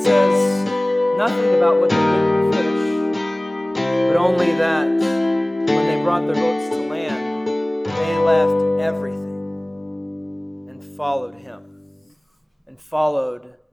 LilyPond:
\new Staff \with { instrumentName = "Twelve-string acoustic guitar" } { \time 3/4 \key g \major \tempo 4 = 89 <g, d g b d' b'>4 <g b d' b'>4 <g b d' b'>4 | <g, ees g bes ees' g'>4 <g bes ees' g'>4 <g bes ees' g'>4 | <c g c' e' g'>4 <g c' e' g'>4 <g c' e' g'>4 | <d a d' fis' a'>4 <a d' fis' a'>8 <d' fis' a'>8 <a d' fis' a'>8 <d' fis' a'>8 |
<g, d g b d' b'>2.~ | <g, d g b d' b'>2. | }